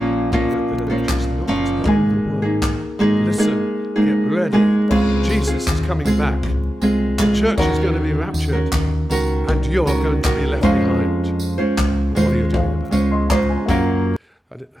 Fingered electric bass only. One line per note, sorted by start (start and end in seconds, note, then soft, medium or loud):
0.00 0.42 A#1 medium
0.72 1.03 A#1 medium
1.09 1.40 C2 medium
1.49 1.79 F#1 medium
1.85 2.17 G#1 loud
2.25 2.71 G#1 medium
3.01 3.32 G#1 medium
4.91 5.54 C#2 loud
5.67 5.98 D#2 medium
6.05 6.68 C#2 medium
6.81 7.44 C2 medium
7.58 8.20 D#2 medium
8.33 8.65 D#2 loud
8.72 9.04 D#2 medium
9.10 9.42 C#2 medium
9.49 9.80 C2 medium
9.86 10.18 C#2 medium
10.24 10.56 C#2 medium
10.63 11.57 F2 medium
11.78 12.09 C#2 medium
12.16 12.79 D#2 medium
12.92 13.55 C#2 medium
13.69 14.16 F#2 medium